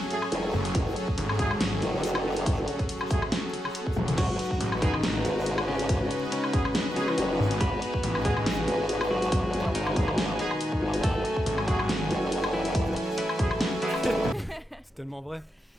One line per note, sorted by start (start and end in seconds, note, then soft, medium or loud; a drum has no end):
0.00 4.14 F#3 medium
0.00 4.18 A3 medium
0.00 4.14 C#4 medium
0.00 14.32 F#4 medium
0.00 4.14 G#4 medium
0.00 4.14 A4 medium
0.00 4.86 C#5 medium
0.00 1.81 G#5 medium
0.10 0.21 F#3 loud
0.10 0.21 A3 medium
0.10 0.21 G#4 loud
0.10 closed hi-hat soft
0.22 low woodblock medium
0.32 0.52 E1 loud
0.32 closed hi-hat medium
0.53 0.73 F#1 loud
0.65 closed hi-hat medium
0.75 0.95 F#1 loud
0.75 kick loud
0.75 closed hi-hat medium
0.96 closed hi-hat medium
1.08 kick medium
1.18 1.80 G#1 loud
1.18 closed hi-hat medium
1.29 low woodblock medium
1.39 1.49 F#3 medium
1.39 1.49 A3 medium
1.39 1.49 G#4 loud
1.39 kick loud
1.39 closed hi-hat medium
1.51 low woodblock medium
1.61 snare loud
1.61 closed hi-hat medium
1.82 2.45 F#1 loud
1.82 closed hi-hat medium
2.03 closed hi-hat medium
2.15 low woodblock medium
2.36 closed hi-hat medium
2.46 2.66 F#1 loud
2.46 kick loud
2.46 closed hi-hat medium
2.68 closed hi-hat medium
2.79 kick medium
2.79 closed hi-hat soft
2.89 closed hi-hat medium
3.01 low woodblock medium
3.11 3.21 F#3 medium
3.11 3.21 A3 medium
3.11 3.21 G#4 medium
3.11 kick loud
3.11 closed hi-hat medium
3.22 low woodblock medium
3.32 snare loud
3.32 closed hi-hat medium
3.53 closed hi-hat medium
3.65 low woodblock medium
3.75 closed hi-hat medium
3.87 kick medium
3.96 4.16 E1 loud
3.96 high tom medium
4.08 closed hi-hat medium
4.08 mid tom medium
4.18 4.38 G#1 loud
4.18 4.74 F#3 medium
4.18 10.99 G#3 medium
4.18 10.99 D#4 medium
4.18 7.57 F#4 medium
4.18 4.74 F#4 medium
4.18 10.99 B4 medium
4.18 kick loud
4.18 closed hi-hat medium
4.18 crash medium
4.39 closed hi-hat medium
4.51 11.95 B4 medium
4.51 kick medium
4.60 5.23 A1 medium
4.60 11.89 D#5 medium
4.60 closed hi-hat medium
4.72 low woodblock medium
4.82 5.60 D#3 medium
4.82 4.92 F#3 loud
4.82 4.92 B3 medium
4.82 5.60 D#4 medium
4.82 4.92 G#4 loud
4.82 kick loud
4.82 closed hi-hat medium
4.94 low woodblock soft
5.03 snare loud
5.03 closed hi-hat medium
5.25 5.88 G#1 medium
5.25 closed hi-hat medium
5.45 14.32 G#5 medium
5.45 closed hi-hat medium
5.58 low woodblock medium
5.67 6.24 C#3 medium
5.67 6.24 C#4 medium
5.79 closed hi-hat medium
5.89 6.09 G#1 loud
5.89 kick loud
5.89 closed hi-hat medium
6.11 closed hi-hat medium
6.32 6.88 C#3 medium
6.32 6.88 C#4 medium
6.32 closed hi-hat medium
6.44 low woodblock medium
6.53 6.64 F#3 medium
6.53 6.64 B3 medium
6.53 6.64 G#4 medium
6.53 kick loud
6.53 closed hi-hat medium
6.65 low woodblock medium
6.75 snare loud
6.75 closed hi-hat medium
6.96 7.53 C#3 medium
6.96 7.06 F#3 loud
6.96 7.06 B3 medium
6.96 7.53 C#4 medium
6.96 7.06 G#4 loud
6.96 closed hi-hat medium
7.08 low woodblock medium
7.18 7.38 F#1 loud
7.18 closed hi-hat medium
7.39 7.59 G#1 loud
7.51 closed hi-hat medium
7.60 7.80 G#1 loud
7.60 8.17 B3 medium
7.60 8.17 B4 medium
7.60 14.32 G#5 medium
7.60 kick loud
7.60 closed hi-hat medium
7.82 closed hi-hat medium
7.94 kick medium
8.03 8.66 A1 medium
8.03 closed hi-hat medium
8.15 low woodblock medium
8.25 8.35 F#3 medium
8.25 9.03 G#3 medium
8.25 8.35 B3 medium
8.25 8.35 G#4 loud
8.25 9.03 G#4 medium
8.25 kick loud
8.25 closed hi-hat medium
8.37 low woodblock soft
8.46 snare loud
8.46 closed hi-hat medium
8.68 9.30 G#1 medium
8.68 closed hi-hat medium
8.89 closed hi-hat medium
9.01 low woodblock medium
9.11 9.67 F#3 medium
9.11 9.67 F#4 medium
9.22 closed hi-hat medium
9.32 9.52 G#1 loud
9.32 kick loud
9.32 closed hi-hat medium
9.53 10.38 G#1 loud
9.53 closed hi-hat medium
9.65 kick medium
9.75 10.31 D#3 medium
9.75 10.31 D#4 medium
9.75 closed hi-hat medium
9.87 low woodblock medium
9.96 10.06 F#3 medium
9.96 10.06 B3 medium
9.96 10.06 G#4 medium
9.96 kick loud
9.96 closed hi-hat medium
10.08 low woodblock soft
10.18 snare loud
10.18 closed hi-hat medium
10.39 10.96 D#3 medium
10.39 10.49 F#3 loud
10.39 10.49 B3 medium
10.39 10.96 D#4 medium
10.39 10.49 G#4 loud
10.39 closed hi-hat medium
10.51 low woodblock soft
10.61 closed hi-hat medium
10.72 kick medium
10.82 11.02 G#1 medium
10.94 closed hi-hat medium
11.03 11.23 F#1 loud
11.03 14.32 F#3 medium
11.03 11.60 A3 medium
11.03 14.32 C#4 medium
11.03 14.32 A4 medium
11.03 11.60 A4 medium
11.03 kick loud
11.03 closed hi-hat medium
11.25 closed hi-hat medium
11.34 14.32 C#5 medium
11.34 kick medium
11.46 12.09 G#1 loud
11.46 14.32 A3 medium
11.46 closed hi-hat medium
11.58 low woodblock medium
11.68 12.46 F#3 medium
11.68 11.78 F#3 loud
11.68 11.78 A3 medium
11.68 12.46 F#4 medium
11.68 11.78 G#4 loud
11.68 kick loud
11.68 closed hi-hat medium
11.79 low woodblock medium
11.89 snare loud
11.89 closed hi-hat medium
12.10 12.73 F#1 loud
12.10 closed hi-hat medium
12.32 closed hi-hat medium
12.44 low woodblock medium
12.53 13.10 E3 medium
12.53 13.10 E4 medium
12.65 closed hi-hat medium
12.75 12.95 F#1 loud
12.75 kick loud
12.75 closed hi-hat medium
12.96 closed hi-hat medium
13.18 13.74 E3 medium
13.18 13.74 E4 medium
13.18 closed hi-hat medium
13.29 low woodblock medium
13.39 13.49 F#3 medium
13.39 13.49 A3 medium
13.39 13.49 G#4 medium
13.39 kick loud
13.39 closed hi-hat soft
13.51 low woodblock medium
13.61 snare loud
13.61 closed hi-hat medium
13.82 14.32 E3 medium
13.82 13.92 F#3 loud
13.82 13.92 A3 medium
13.82 14.32 E4 medium
13.82 13.92 G#4 loud
13.82 closed hi-hat medium
13.94 low woodblock medium
14.03 14.23 E1 loud
14.03 closed hi-hat medium
14.25 14.32 F#1 loud